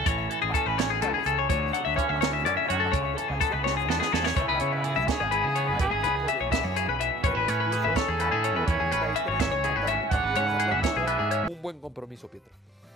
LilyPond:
<<
  \new Staff \with { instrumentName = "Clean electric guitar" } { \time 6/8 \key a \major \tempo 4. = 83 cis''8 a'16 gis'16 a'16 b'16 cis''16 gis'16 a'16 gis'16 a'16 cis''16 | cis''8 fis''16 e''16 cis''16 e''16 cis''16 e''16 d''16 e''16 cis''16 a'16 | cis''8 a'16 gis'16 a'16 b'16 cis''16 gis'16 a'16 gis'16 a'16 cis''16 | cis''16 b'16 cis''16 b'16 gis'16 e''16 cis''16 gis'16 b'16 gis'16 cis''16 b'16~ |
b'16 gis'16 b'16 gis'16 e''16 cis''16 e''16 cis''16 gis'16 b'16 e''8 | cis''16 b'16 cis''16 b'16 gis'16 e''16 cis''16 gis'16 b'16 gis'16 cis''16 b'16~ | b'16 gis'16 b'16 gis'16 e''16 cis''16 e''16 cis''16 gis'16 b'16 e''8 | cis''16 b'16 cis''16 b'16 gis'16 e''16 cis''16 gis'16 b'16 gis'16 cis''16 b'16 | }
  \new Staff \with { instrumentName = "Trumpet" } { \time 6/8 \key a \major r2. | r2. | r2. | e'4. gis'4. |
gis'4 r2 | b'4. a'4. | cis''4 r8 cis''4 r8 | fis''4. e''4. | }
  \new Staff \with { instrumentName = "Clean electric guitar" } { \clef bass \time 6/8 \key a \major << { r4 cis'2 | r4 cis'4 cis'8 fis'8 | r4 b4 b8 gis'8 | a16 b16 b4. e'8 b8 |
e'8 b2~ b8 | cis'16 e'16 cis'4. cis'16 e'16 cis'8 | e'8 cis'4. e'8 cis'8 | d'8 cis'4. d'8 cis'8 | } \\ { <a, e>8 e4 a,8 b,8 cis8 | d8 fis4 a,4. | cis8 e4 gis,4. | cis4 e4 gis,4 |
cis4 e8 d8 cis8 b,8 | a,4 e4 a,4 | a,4 e4 a,4 | gis,4 e4 gis,4 | } >> }
  \new Staff \with { instrumentName = "Fingered electric bass" } { \clef bass \time 6/8 \key a \major a,,8 r16 a,,16 r16 a,,8. cis,16 r16 cis,8 | d,8 r16 d,16 r16 d,8. fis,16 r16 fis,8 | cis,8 r16 cis,16 r16 cis,8. e,16 r16 e,8 | cis,16 cis,16 cis8. cis,16 r16 gis,,8 cis8 gis,,16 |
gis,,16 gis,,16 cis,8 r16 b,,8 fis,8 b,,8 r16 | a,,16 a,,16 a,8. a,,16 r16 e,8 a,8 e,16 | e,16 e,16 a,,8 r16 gis,,8 cis,8 gis,,8 r16 | gis,,16 gis,,16 gis,8. gis,,16 r16 b,,8 gis,8 b,,16 | }
  \new DrumStaff \with { instrumentName = "Drums" } \drummode { \time 6/8 <hh bd>8 hh8 <hh bd>8 <hh sn>8 hh8 hh8 | <hh bd>8 hh8 <hh bd>8 <hh sn>8 hh8 hh8 | <hh bd>8 hh8 <hh bd>8 sn8 sn16 sn16 sn16 sn16 | <hh bd>8 hh8 hh8 <hh bd sn>8 hh8 hh8 |
<hh bd>8 hh8 hh8 <hh bd sn>8 hh8 hh8 | <hh bd>8 hh8 hh8 <hh bd sn>8 hh8 hh8 | <hh bd>8 hh8 hh8 <hh bd sn>8 hh8 hh8 | <hh bd>8 hh8 hh8 <hh bd sn>8 hh8 hh8 | }
>>